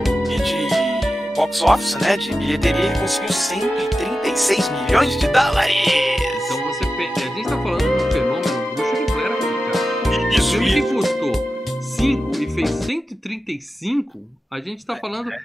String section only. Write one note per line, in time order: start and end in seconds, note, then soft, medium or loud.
0.06 1.32 B4 medium
0.06 1.32 B5 medium
1.35 2.61 A#4 medium
1.35 2.61 A#5 medium
2.63 4.53 A4 medium
2.63 4.53 G#5 loud
4.56 5.20 A4 medium
4.56 5.20 A5 medium
5.22 7.76 G#4 medium
5.22 7.76 B5 loud
7.79 12.90 C5 medium
7.79 12.90 C6 loud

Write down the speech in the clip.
e de box office, né? De bilheteria, ele conseguiu 136 milhões de dólares. Então você. pe- A gente tá falando de um fenômeno bruxa de Blair aqui, cara. um isso, filme que isso. custou 5 e fez 135, a gente tá falando.